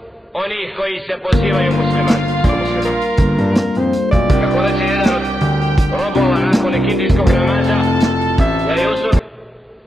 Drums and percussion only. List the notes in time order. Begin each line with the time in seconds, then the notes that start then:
1.32 kick, closed hi-hat
1.53 closed hi-hat
1.71 closed hi-hat
1.90 closed hi-hat
2.07 snare, closed hi-hat
2.28 closed hi-hat
2.44 kick, closed hi-hat
2.65 snare, closed hi-hat
2.82 closed hi-hat
3.01 closed hi-hat
3.17 kick, closed hi-hat
3.38 closed hi-hat
3.55 snare, closed hi-hat
3.75 closed hi-hat
3.93 closed hi-hat
4.13 kick, closed hi-hat
4.29 kick, closed hi-hat
4.51 closed hi-hat
4.67 closed hi-hat
4.87 closed hi-hat
5.03 snare, closed hi-hat
5.24 closed hi-hat
5.41 closed hi-hat
5.61 closed hi-hat
5.78 kick, closed hi-hat
5.99 closed hi-hat
6.15 closed hi-hat
6.36 closed hi-hat
6.53 snare, closed hi-hat
6.72 closed hi-hat
6.89 closed hi-hat
7.09 kick, closed hi-hat
7.26 kick, closed hi-hat
7.47 closed hi-hat
7.64 closed hi-hat
7.83 closed hi-hat
8.00 snare, closed hi-hat
8.21 closed hi-hat
8.38 kick, closed hi-hat
8.59 closed hi-hat
8.77 closed hi-hat
8.96 closed hi-hat
9.12 kick, closed hi-hat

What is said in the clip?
onih koji se pozivaju muslimani, su muslimani. Kako reče jedan od robova nakon ikindijskog namaza, ja Jusuf,